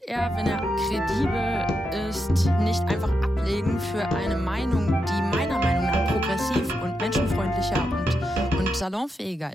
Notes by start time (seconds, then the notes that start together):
0.16 F1 F3 F4 F5, high conga
0.31 G5, high conga
0.46 A3 A4 C5, high conga
0.62 C2 G3 G4 A#4 A#5, high conga
0.78 high conga
0.93 E3 E4 E5 A5, high conga
1.07 G1 G3 G4 A#4, high conga
1.23 F3 F4 F5 G5, high conga
1.39 high conga
1.53 F3 F4 F5, high conga
1.69 A#3 A#4 D5, high conga
1.83 C2 E3 E4 E5
2.00 high conga
2.14 G3 G4 A#4, high conga
2.29 F2, high conga
2.45 F3 F4 F5, high conga
2.60 F3 F4 F5, high conga
2.75 high conga
2.90 A3 A4 C5, high conga
3.05 C2 G3 G4 A#4, high conga
3.20 high conga
3.36 E3 E4 E5, high conga
3.51 G1 G3 G4 A#4, high conga
3.66 F3 F4 F5, high conga
3.82 high conga
3.98 F3 F4 F5, high conga
4.11 A#3 A#4 D5, high conga
4.26 C2 E3 E4 E5
4.43 high conga
4.57 G3 G4 A#4, high conga
4.72 F2, high conga
4.87 E3 E4 E5, high conga
4.92 G5
5.02 F3 F4 F5 A5, high conga
5.18 high conga
5.33 A3 A4 E5 A5, high conga, high timbale
5.48 C2 C4 C5 F5 C6, high conga
5.62 high conga, low conga, high timbale
5.78 F4 F5 G5 F6, high conga
5.93 D2, high conga, high timbale, low timbale
6.08 A3 A4 A5, high conga, high timbale
6.23 A5, high conga, high timbale
6.39 C4 C5 C6, high conga
6.54 high conga, high timbale
6.69 A1 F4 F5 F6, high timbale
6.86 high conga
7.00 A3 A4 A5, high conga, high timbale
7.15 G1, high conga, high timbale, low timbale
7.30 F3 F4 F5, high conga
7.45 F3 F4 F5, high conga
7.61 high conga
7.75 B3 B4 B5, high conga, high timbale
7.91 D2 D4 D5 D6, high conga
8.07 high conga, low conga, high timbale
8.22 F4 F5 F6, high conga
8.36 C2, high conga, high timbale, low timbale
8.52 A#3 A#4 A#5, high conga, high timbale
8.66 high conga, high timbale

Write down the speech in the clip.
er, wenn er kredibel ist, nicht einfach ablegen für eine Meinung, die meiner Meinung nach progressiv und menschenfreundlicher und, und salonfähiger